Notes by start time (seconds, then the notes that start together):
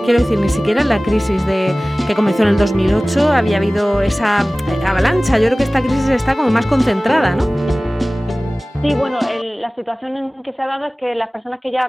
Already playing: A#3 F4 A4 D5 F5 G5
0.08 F5
0.17 D2 E4 F4 C5 D5 E5 C6, kick, closed hi-hat
0.21 D5
0.35 C5, snare
0.47 D3 F3 C4 E4, kick, snare, closed hi-hat
0.51 D5
0.67 F5
0.79 D2 D5, snare, closed hi-hat
0.96 C5
1.06 C2 D3 F3 C4 E4, closed hi-hat
1.12 A4
1.38 D2, closed hi-hat
1.67 D3 F3 C4 E4, closed hi-hat
1.84 D2
1.98 F4, snare, closed hi-hat
2.15 D4
2.27 D3 F3 C4 E4 F4 C5, closed hi-hat
2.44 G2 D4
2.57 C4 E4 F4 D5, kick, closed hi-hat
2.74 A1 D4
2.87 D3 F3 C4 E4, kick, closed hi-hat
3.04 F2 A3
3.18 C4, snare, closed hi-hat
3.35 A3
3.46 D3 F3 G3 C4 E4, closed hi-hat
3.78 A3, closed hi-hat
3.93 A1
4.07 D3 F3 C4 E4 D5, kick, closed hi-hat
4.26 F5
4.38 E2 D5, snare, closed hi-hat
4.53 D2 C5
4.67 C2 D3 F3 C4 E4 F4 C5 D5, closed hi-hat
4.83 A1 F5
4.97 A1 C#4 G4 C5 C#5 G5, kick, closed hi-hat
5.17 C5
5.27 A2 G3 C4 C#4, kick, closed hi-hat
5.32 C#5
5.46 G5
5.59 A1 C#5, snare, closed hi-hat
5.76 C5
5.87 G1 A2 G3 C4 C#4, closed hi-hat
5.92 A4
6.19 A1, closed hi-hat
6.47 A2 G3 C4 C#4, closed hi-hat
6.65 A1
6.79 G3, snare, closed hi-hat
6.96 A3
7.08 A2 G3 C4 C#4 G4 C5, closed hi-hat
7.25 C#2
7.40 G1 D3 A#3 F4 A4 F5 G5 A5, kick, closed hi-hat
7.54 D2, snare
7.68 G3 A#3 F4 A4, kick, closed hi-hat
7.84 A#1
8.00 snare, closed hi-hat
8.29 G3 A#3 F4 A4, closed hi-hat
8.59 closed hi-hat
8.75 D2
8.89 G3 A#3 F4 A4, closed hi-hat
8.94 A4
9.09 C5
9.20 F4 A4 D5, snare, closed hi-hat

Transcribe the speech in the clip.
Quiero decir, ni siquiera en la crisis de que comenzó en el 2008 había habido esa eh, avalancha. Yo creo que esta crisis está como más concentrada, ¿no? Sí, bueno, la situación en que se ha dado es que las personas que ya